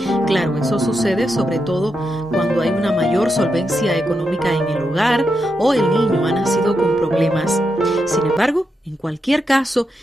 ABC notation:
X:1
M:3/4
L:1/16
Q:1/4=88
K:Gm
V:1 name="Grand piano"
[B,G]8 z4 | [K:Cdor] d c d e f e d2 c d2 c | B d c2 B A G2 B A F G | B A B2 ^c =c B2 A c A B |]
V:2 name="Grand piano" clef=bass
G, E, D, C, B,, A,, B,, C, D,2 E,2 | [K:Cdor] B,,2 A,,2 B,,2 C,2 D,2 F,2 | E,8 D,2 C,2 | G,2 F,2 =E,2 G,2 F,2 _E,2 |]